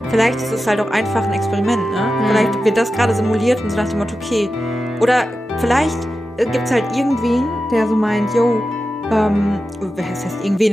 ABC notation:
X:1
M:11/8
L:1/8
Q:1/4=93
K:Em
V:1 name="Flute"
c3 g2 c' b2 a g f | e8- e f g | b3 b3 g2 z f e |]
V:2 name="French horn"
G8- G3 | E8- E2 z | D8- D3 |]
V:3 name="Harp"
E2 D E2 A G E2 E D | E2 D E2 A G E2 E D | E2 D E2 A G E2 E D |]
V:4 name="Cello" clef=bass
C,3 G,,3 C,3 G,,2 | E,,3 B,,3 E,,3 B,,2 | E,,3 B,,3 E,,3 B,,2 |]